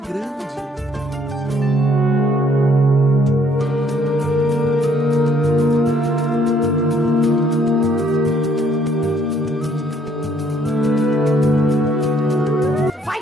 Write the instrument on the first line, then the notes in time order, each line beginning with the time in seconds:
ambient pad
0.42 C#3
0.84 G#3
1.27 F#4
1.58 A#4
3.33 D3
3.79 A#3
4.61 F4
6.22 D#3
7.40 G4
9.11 D3
10.15 A3
10.43 F#4 B4
12.01 C#3
12.57 G#3